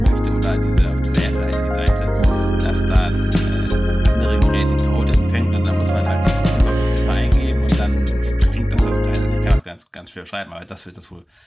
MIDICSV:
0, 0, Header, 1, 5, 480
1, 0, Start_track
1, 0, Tempo, 727273
1, 42, Time_signature, 6, 3, 24, 8
1, 6332, End_track
2, 0, Start_track
2, 0, Title_t, "Tine electric piano"
2, 0, Program_c, 0, 4
2, 0, Control_c, 0, 64, 127
2, 7, Note_on_c, 0, 58, 75
2, 26, Note_on_c, 0, 60, 66
2, 44, Note_on_c, 0, 63, 71
2, 49, Control_c, 0, 64, 0
2, 66, Note_on_c, 0, 65, 67
2, 84, Note_on_c, 0, 68, 79
2, 172, Control_c, 0, 64, 127
2, 769, Note_off_c, 0, 68, 0
2, 891, Note_on_c, 0, 72, 65
2, 893, Note_on_c, 0, 68, 54
2, 1001, Note_off_c, 0, 68, 0
2, 1001, Note_off_c, 0, 72, 0
2, 1008, Note_on_c, 0, 75, 72
2, 1009, Note_on_c, 0, 72, 59
2, 1119, Note_off_c, 0, 75, 0
2, 1120, Note_off_c, 0, 72, 0
2, 1127, Note_on_c, 0, 77, 73
2, 1238, Note_off_c, 0, 77, 0
2, 1244, Note_on_c, 0, 75, 73
2, 1246, Note_on_c, 0, 72, 59
2, 1357, Note_off_c, 0, 75, 0
2, 1358, Note_off_c, 0, 72, 0
2, 1370, Note_on_c, 0, 67, 50
2, 1370, Note_on_c, 0, 70, 62
2, 1438, Note_off_c, 0, 58, 0
2, 1447, Note_off_c, 0, 60, 0
2, 1447, Note_on_c, 0, 56, 76
2, 1456, Note_off_c, 0, 63, 0
2, 1468, Note_off_c, 0, 65, 0
2, 1470, Note_on_c, 0, 60, 72
2, 1483, Note_on_c, 0, 63, 72
2, 1489, Control_c, 0, 64, 0
2, 1503, Note_on_c, 0, 65, 73
2, 1517, Note_off_c, 0, 67, 0
2, 1525, Note_on_c, 0, 67, 85
2, 1594, Note_off_c, 0, 70, 0
2, 1625, Control_c, 0, 64, 127
2, 2445, Note_off_c, 0, 67, 0
2, 2445, Note_on_c, 0, 72, 69
2, 2449, Note_on_c, 0, 68, 54
2, 2672, Note_off_c, 0, 72, 0
2, 2673, Note_off_c, 0, 68, 0
2, 2689, Note_on_c, 0, 75, 75
2, 2692, Note_on_c, 0, 72, 62
2, 2799, Note_off_c, 0, 75, 0
2, 2800, Note_off_c, 0, 72, 0
2, 2807, Note_on_c, 0, 72, 68
2, 2811, Note_on_c, 0, 68, 59
2, 2878, Note_off_c, 0, 56, 0
2, 2885, Note_on_c, 0, 56, 70
2, 2889, Note_off_c, 0, 60, 0
2, 2896, Note_off_c, 0, 63, 0
2, 2905, Note_on_c, 0, 61, 69
2, 2906, Note_off_c, 0, 65, 0
2, 2923, Note_on_c, 0, 63, 73
2, 2930, Control_c, 0, 64, 0
2, 2942, Note_on_c, 0, 65, 69
2, 2953, Note_off_c, 0, 72, 0
2, 2961, Note_on_c, 0, 72, 84
2, 3035, Note_off_c, 0, 68, 0
2, 3050, Control_c, 0, 64, 127
2, 3647, Note_off_c, 0, 72, 0
2, 3768, Note_on_c, 0, 75, 62
2, 3771, Note_on_c, 0, 72, 51
2, 3879, Note_off_c, 0, 75, 0
2, 3881, Note_off_c, 0, 72, 0
2, 3888, Note_on_c, 0, 77, 70
2, 3889, Note_on_c, 0, 73, 57
2, 3997, Note_off_c, 0, 77, 0
2, 4000, Note_off_c, 0, 73, 0
2, 4002, Note_on_c, 0, 80, 71
2, 4005, Note_on_c, 0, 77, 54
2, 4115, Note_off_c, 0, 77, 0
2, 4116, Note_off_c, 0, 80, 0
2, 4123, Note_on_c, 0, 73, 58
2, 4123, Note_on_c, 0, 77, 68
2, 4236, Note_off_c, 0, 77, 0
2, 4237, Note_off_c, 0, 73, 0
2, 4250, Note_on_c, 0, 75, 61
2, 4251, Note_on_c, 0, 72, 49
2, 4317, Note_off_c, 0, 56, 0
2, 4327, Note_off_c, 0, 61, 0
2, 4331, Note_on_c, 0, 58, 72
2, 4336, Note_off_c, 0, 63, 0
2, 4345, Note_off_c, 0, 65, 0
2, 4351, Note_on_c, 0, 61, 66
2, 4369, Note_on_c, 0, 65, 65
2, 4371, Control_c, 0, 64, 0
2, 4387, Note_on_c, 0, 68, 65
2, 4401, Note_off_c, 0, 72, 0
2, 4409, Note_on_c, 0, 72, 85
2, 4474, Note_off_c, 0, 75, 0
2, 4477, Control_c, 0, 64, 127
2, 5758, Note_off_c, 0, 58, 0
2, 5766, Note_on_c, 0, 58, 68
2, 5770, Note_off_c, 0, 61, 0
2, 5779, Note_off_c, 0, 65, 0
2, 5781, Note_on_c, 0, 63, 69
2, 5788, Note_off_c, 0, 68, 0
2, 5799, Note_off_c, 0, 72, 0
2, 5801, Note_on_c, 0, 65, 68
2, 5811, Control_c, 0, 64, 0
2, 5822, Note_on_c, 0, 68, 73
2, 5840, Note_on_c, 0, 71, 64
2, 5864, Note_off_c, 0, 71, 0
2, 5883, Note_on_c, 0, 72, 84
2, 5938, Control_c, 0, 64, 127
2, 6332, Note_off_c, 0, 58, 0
2, 6332, Note_off_c, 0, 63, 0
2, 6332, Note_off_c, 0, 65, 0
2, 6332, Note_off_c, 0, 68, 0
2, 6332, Note_off_c, 0, 72, 0
2, 6332, End_track
3, 0, Start_track
3, 0, Title_t, "Tonewheel organ"
3, 0, Program_c, 1, 16
3, 0, Note_on_c, 1, 56, 63
3, 46, Note_on_c, 1, 60, 76
3, 47, Note_on_c, 1, 53, 71
3, 1460, Note_off_c, 1, 56, 0
3, 1469, Note_off_c, 1, 60, 0
3, 1469, Note_on_c, 1, 56, 86
3, 1470, Note_on_c, 1, 79, 68
3, 1473, Note_on_c, 1, 63, 66
3, 2898, Note_off_c, 1, 53, 0
3, 2901, Note_off_c, 1, 56, 0
3, 2901, Note_off_c, 1, 79, 0
3, 2917, Note_on_c, 1, 49, 68
3, 2918, Note_on_c, 1, 65, 73
3, 2921, Note_on_c, 1, 72, 65
3, 4331, Note_off_c, 1, 63, 0
3, 4345, Note_off_c, 1, 49, 0
3, 4346, Note_off_c, 1, 65, 0
3, 4347, Note_off_c, 1, 72, 0
3, 4359, Note_on_c, 1, 61, 72
3, 4360, Note_on_c, 1, 56, 73
3, 4360, Note_on_c, 1, 58, 65
3, 5781, Note_off_c, 1, 56, 0
3, 5786, Note_off_c, 1, 61, 0
3, 5787, Note_off_c, 1, 58, 0
3, 5789, Note_on_c, 1, 56, 70
3, 5789, Note_on_c, 1, 65, 78
3, 5793, Note_on_c, 1, 60, 67
3, 6332, Note_off_c, 1, 56, 0
3, 6332, Note_off_c, 1, 60, 0
3, 6332, Note_off_c, 1, 65, 0
3, 6332, End_track
4, 0, Start_track
4, 0, Title_t, "Fingered electric bass"
4, 0, Program_c, 2, 33
4, 48, Note_on_c, 2, 32, 119
4, 519, Note_off_c, 2, 32, 0
4, 519, Note_on_c, 2, 36, 89
4, 1214, Note_off_c, 2, 36, 0
4, 1243, Note_on_c, 2, 31, 91
4, 1459, Note_off_c, 2, 31, 0
4, 1484, Note_on_c, 2, 29, 108
4, 1954, Note_off_c, 2, 29, 0
4, 1954, Note_on_c, 2, 31, 91
4, 2411, Note_off_c, 2, 31, 0
4, 2452, Note_on_c, 2, 29, 100
4, 2663, Note_off_c, 2, 29, 0
4, 2682, Note_on_c, 2, 36, 82
4, 2898, Note_off_c, 2, 36, 0
4, 2921, Note_on_c, 2, 37, 116
4, 3375, Note_off_c, 2, 37, 0
4, 3395, Note_on_c, 2, 41, 84
4, 4127, Note_on_c, 2, 32, 80
4, 4137, Note_off_c, 2, 41, 0
4, 4341, Note_off_c, 2, 32, 0
4, 4361, Note_on_c, 2, 34, 106
4, 4815, Note_off_c, 2, 34, 0
4, 4835, Note_on_c, 2, 36, 88
4, 5325, Note_off_c, 2, 36, 0
4, 5325, Note_on_c, 2, 34, 93
4, 5565, Note_on_c, 2, 31, 82
4, 5574, Note_off_c, 2, 34, 0
4, 5779, Note_off_c, 2, 31, 0
4, 5800, Note_on_c, 2, 32, 114
4, 6279, Note_off_c, 2, 32, 0
4, 6279, Note_on_c, 2, 36, 90
4, 6332, Note_off_c, 2, 36, 0
4, 6332, End_track
5, 0, Start_track
5, 0, Title_t, "Drums"
5, 41, Note_on_c, 9, 36, 123
5, 42, Note_on_c, 9, 42, 70
5, 107, Note_off_c, 9, 36, 0
5, 108, Note_off_c, 9, 42, 0
5, 279, Note_on_c, 9, 42, 45
5, 345, Note_off_c, 9, 42, 0
5, 514, Note_on_c, 9, 36, 87
5, 520, Note_on_c, 9, 42, 53
5, 580, Note_off_c, 9, 36, 0
5, 586, Note_off_c, 9, 42, 0
5, 755, Note_on_c, 9, 42, 74
5, 775, Note_on_c, 9, 38, 114
5, 821, Note_off_c, 9, 42, 0
5, 841, Note_off_c, 9, 38, 0
5, 1007, Note_on_c, 9, 42, 47
5, 1073, Note_off_c, 9, 42, 0
5, 1234, Note_on_c, 9, 42, 54
5, 1239, Note_on_c, 9, 36, 85
5, 1300, Note_off_c, 9, 42, 0
5, 1305, Note_off_c, 9, 36, 0
5, 1478, Note_on_c, 9, 36, 118
5, 1478, Note_on_c, 9, 42, 70
5, 1544, Note_off_c, 9, 36, 0
5, 1544, Note_off_c, 9, 42, 0
5, 1715, Note_on_c, 9, 42, 42
5, 1781, Note_off_c, 9, 42, 0
5, 1950, Note_on_c, 9, 36, 86
5, 1954, Note_on_c, 9, 42, 53
5, 2016, Note_off_c, 9, 36, 0
5, 2020, Note_off_c, 9, 42, 0
5, 2191, Note_on_c, 9, 42, 75
5, 2211, Note_on_c, 9, 38, 112
5, 2257, Note_off_c, 9, 42, 0
5, 2277, Note_off_c, 9, 38, 0
5, 2443, Note_on_c, 9, 42, 49
5, 2509, Note_off_c, 9, 42, 0
5, 2673, Note_on_c, 9, 42, 58
5, 2677, Note_on_c, 9, 36, 90
5, 2739, Note_off_c, 9, 42, 0
5, 2743, Note_off_c, 9, 36, 0
5, 2917, Note_on_c, 9, 36, 117
5, 2918, Note_on_c, 9, 42, 67
5, 2983, Note_off_c, 9, 36, 0
5, 2984, Note_off_c, 9, 42, 0
5, 3157, Note_on_c, 9, 42, 42
5, 3223, Note_off_c, 9, 42, 0
5, 3391, Note_on_c, 9, 36, 89
5, 3397, Note_on_c, 9, 42, 56
5, 3457, Note_off_c, 9, 36, 0
5, 3463, Note_off_c, 9, 42, 0
5, 4136, Note_on_c, 9, 38, 103
5, 4202, Note_off_c, 9, 38, 0
5, 4256, Note_on_c, 9, 38, 97
5, 4322, Note_off_c, 9, 38, 0
5, 4355, Note_on_c, 9, 49, 86
5, 4357, Note_on_c, 9, 36, 108
5, 4421, Note_off_c, 9, 49, 0
5, 4423, Note_off_c, 9, 36, 0
5, 4596, Note_on_c, 9, 42, 45
5, 4662, Note_off_c, 9, 42, 0
5, 4831, Note_on_c, 9, 36, 92
5, 4837, Note_on_c, 9, 42, 54
5, 4897, Note_off_c, 9, 36, 0
5, 4903, Note_off_c, 9, 42, 0
5, 5074, Note_on_c, 9, 42, 75
5, 5095, Note_on_c, 9, 38, 115
5, 5140, Note_off_c, 9, 42, 0
5, 5161, Note_off_c, 9, 38, 0
5, 5324, Note_on_c, 9, 42, 46
5, 5390, Note_off_c, 9, 42, 0
5, 5552, Note_on_c, 9, 42, 60
5, 5558, Note_on_c, 9, 36, 86
5, 5618, Note_off_c, 9, 42, 0
5, 5624, Note_off_c, 9, 36, 0
5, 5797, Note_on_c, 9, 42, 70
5, 5798, Note_on_c, 9, 36, 110
5, 5863, Note_off_c, 9, 42, 0
5, 5864, Note_off_c, 9, 36, 0
5, 6038, Note_on_c, 9, 42, 47
5, 6104, Note_off_c, 9, 42, 0
5, 6273, Note_on_c, 9, 36, 85
5, 6279, Note_on_c, 9, 42, 56
5, 6332, Note_off_c, 9, 36, 0
5, 6332, Note_off_c, 9, 42, 0
5, 6332, End_track
0, 0, End_of_file